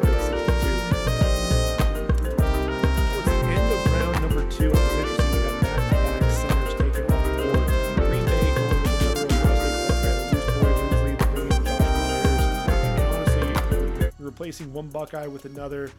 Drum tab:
SH |xx-xxxxxxxxxxx-x|xx-xxxxxxxxxxx-x|xx-xxxxxxxxxxx-x|xxxxxx-xxxxxxxxx|
CP |------------x---|------------x---|------------x---|----------------|
SD |---r---r----r-r-|---r--r---rr----|---r---r----r-r-|---r--r---rroo-o|
T2 |-------o--o-----|-------o--o-----|-------o--o-----|-------o--o-----|
BD |o---o-o-o---o---|o---o-o-o---o---|o---o-o-o---o---|o---o-o-o---o---|

SH |xx-xxxxxxxxxxx-x|xx-xxxxxxxxxxx-x|
CP |------------x---|------------x---|
SD |---r---r----r-r-|---r--r---rr----|
T2 |-------o--o-----|-------o--o-----|
BD |o---o-o-o---o---|o---o-o-o---o---|